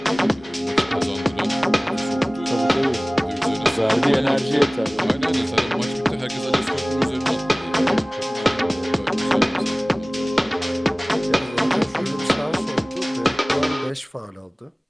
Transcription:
Already playing: ambient pad C4 G#4 F5
0.06 fm bass G#1, snare, open hi-hat, cabasa, shaker
0.18 fm bass F1, snare, closed hi-hat, cabasa
0.30 kick, closed hi-hat, cabasa, shaker
0.43 snare
0.54 open hi-hat, cabasa, shaker
0.67 snare, closed hi-hat, cabasa
0.77 kick, snare, closed hi-hat, cabasa, shaker
0.91 fm bass F2
1.01 kick, open hi-hat, cabasa, shaker
1.15 snare, closed hi-hat, cabasa
1.26 kick, closed hi-hat, cabasa, shaker
1.39 fm bass F1, closed hi-hat
1.44 closed hi-hat
1.50 snare, open hi-hat, cabasa, shaker
1.63 fm bass F1, closed hi-hat, cabasa
1.74 kick, snare, closed hi-hat, cabasa, shaker
1.87 fm bass F1
1.97 snare, open hi-hat, cabasa, shaker
2.11 closed hi-hat, cabasa
2.21 fm bass F1, kick, closed hi-hat, cabasa, shaker
2.35 closed hi-hat
2.46 open hi-hat, cabasa
2.59 closed hi-hat, cabasa
2.70 fm bass F1, kick, snare, closed hi-hat, cabasa, shaker
2.83 fm bass F2, snare
2.94 open hi-hat, cabasa, shaker
3.07 closed hi-hat, cabasa
3.18 fm bass F2, kick, closed hi-hat, cabasa, shaker
3.31 closed hi-hat
3.37 closed hi-hat
3.42 fm bass G#1, open hi-hat, cabasa, shaker
3.55 closed hi-hat, cabasa
3.66 kick, snare, closed hi-hat, cabasa, shaker
3.89 fm bass G#1, snare, open hi-hat, cabasa, shaker
4.03 fm bass F1, snare, closed hi-hat, cabasa
4.14 kick, closed hi-hat, cabasa, shaker
4.27 fm bass F1, snare
4.38 open hi-hat, cabasa, shaker
4.51 snare, closed hi-hat, cabasa
4.62 kick, snare, closed hi-hat, cabasa, shaker
4.86 kick, open hi-hat, cabasa, shaker
4.98 fm bass F1, snare, closed hi-hat, cabasa
5.10 kick, closed hi-hat, cabasa, shaker
5.23 fm bass F2, closed hi-hat
5.28 closed hi-hat
5.33 snare, open hi-hat, cabasa, shaker
5.47 closed hi-hat, cabasa
5.58 kick, snare, closed hi-hat, cabasa, shaker
5.71 fm bass F1
5.81 snare, open hi-hat, cabasa, shaker
5.95 closed hi-hat, cabasa
6.05 fm bass F1, ambient pad C5, kick, closed hi-hat, cabasa, shaker
6.19 closed hi-hat
6.29 open hi-hat, cabasa
6.43 closed hi-hat, cabasa
6.53 fm bass F1, kick, snare, closed hi-hat, cabasa, shaker
6.67 fm bass F2, snare
6.78 open hi-hat, cabasa, shaker
6.91 closed hi-hat, cabasa
7.02 fm bass F2, kick, closed hi-hat, cabasa, shaker
7.15 closed hi-hat
7.21 closed hi-hat
7.26 fm bass G#1, open hi-hat, cabasa, shaker
7.39 closed hi-hat, cabasa
7.50 kick, snare, closed hi-hat, cabasa, shaker
7.74 fm bass G#1, snare, open hi-hat, cabasa, shaker
7.86 fm bass F1, snare, closed hi-hat, cabasa
7.97 kick, closed hi-hat, cabasa, shaker
8.11 snare
8.22 open hi-hat, cabasa, shaker
8.35 snare, closed hi-hat, cabasa
8.46 kick, snare, closed hi-hat, cabasa, shaker
8.59 fm bass F2
8.70 kick, open hi-hat, cabasa, shaker
8.83 snare, closed hi-hat, cabasa
8.94 kick, closed hi-hat, cabasa, shaker
9.07 fm bass F1, closed hi-hat
9.12 closed hi-hat
9.18 snare, open hi-hat, cabasa, shaker
9.31 fm bass F1, closed hi-hat, cabasa
9.41 kick, snare, closed hi-hat, cabasa, shaker
9.55 fm bass F1
9.66 snare, open hi-hat, cabasa, shaker
9.79 closed hi-hat, cabasa
9.90 fm bass F1, kick, closed hi-hat, cabasa, shaker
10.03 closed hi-hat
10.14 open hi-hat, cabasa
10.27 closed hi-hat, cabasa
10.38 fm bass F1, kick, snare, closed hi-hat, cabasa, shaker
10.51 fm bass F2, snare
10.61 snare, open hi-hat, cabasa, shaker
10.75 closed hi-hat, cabasa
10.86 fm bass F2, kick, closed hi-hat, cabasa, shaker
10.99 snare, closed hi-hat, shaker
11.04 closed hi-hat
11.10 fm bass G#1, snare, open hi-hat, cabasa
11.23 closed hi-hat, cabasa, shaker
11.33 kick, snare, closed hi-hat, cabasa, shaker
11.57 fm bass G#1, snare, open hi-hat, cabasa, shaker
11.71 fm bass F1, snare, closed hi-hat, cabasa
11.82 kick, closed hi-hat, cabasa, shaker
11.95 fm bass D#1, snare
12.06 open hi-hat, cabasa, shaker
12.19 snare, closed hi-hat, cabasa
12.30 fm bass F1, kick, snare, closed hi-hat, cabasa, shaker
12.54 fm bass F1, kick, open hi-hat, cabasa, shaker
12.66 snare, closed hi-hat, cabasa
12.77 kick, closed hi-hat, cabasa, shaker
12.91 closed hi-hat
12.96 closed hi-hat
13.01 snare, open hi-hat, cabasa, shaker
13.15 closed hi-hat, cabasa
13.25 kick, snare, closed hi-hat, cabasa, shaker
13.39 snare
13.50 fm bass F2, snare, open hi-hat, cabasa, shaker
13.63 snare, open hi-hat, cabasa

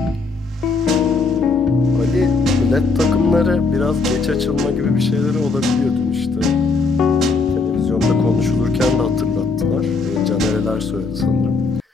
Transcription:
Already playing: tine electric piano E4
0.07 upright bass G#1, brush sweep
0.63 tine electric piano E4
0.87 tine electric piano F#3 B3 D#4 A#4, snare, hi-hat pedal
0.91 tine electric piano D#4
1.43 tine electric piano C#4
1.67 upright bass B1, brush sweep
2.21 tine electric piano C#4
2.46 upright bass F#1, tine electric piano B3, snare, hi-hat pedal
2.99 snare
3.04 tine electric piano G#3 D#4
3.25 upright bass F1, tine electric piano F3 G#3 B3 D#4, brush sweep
4.04 tine electric piano B4, snare, hi-hat pedal
4.32 tine electric piano G#4
4.57 tine electric piano F4, snare
4.83 upright bass E1, tine electric piano F#3 G#3 B3, brush sweep
4.88 tine electric piano D4
5.62 tine electric piano B3, snare, hi-hat pedal
6.41 upright bass D#2, tine electric piano D#3 F#3 A#3, brush sweep, snare
6.45 tine electric piano C#4
6.99 tine electric piano C#4 F#4
7.21 snare, hi-hat pedal
7.47 upright bass F#2
7.74 upright bass D2, tine electric piano F#3 G#3 A#3
8.01 upright bass A#1, tine electric piano F#3 D#4, brush sweep, snare
8.80 upright bass A1, tine electric piano D#4, snare, hi-hat pedal
9.60 upright bass G#1, tine electric piano E3 F#3 E4 B4, brush sweep
9.64 tine electric piano C4
10.16 tine electric piano F#3 D4
10.40 upright bass A1, snare, hi-hat pedal
11.19 upright bass E1, tine electric piano F#3 G#3 C4, brush sweep

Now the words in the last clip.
Ee, Ali, Bled takımları biraz geç açılma gibi bir şeyleri olabiliyor. Dün işte e, televizyonda konuşulurken de hatırlattılar. E, Canereler söyledi sanırım.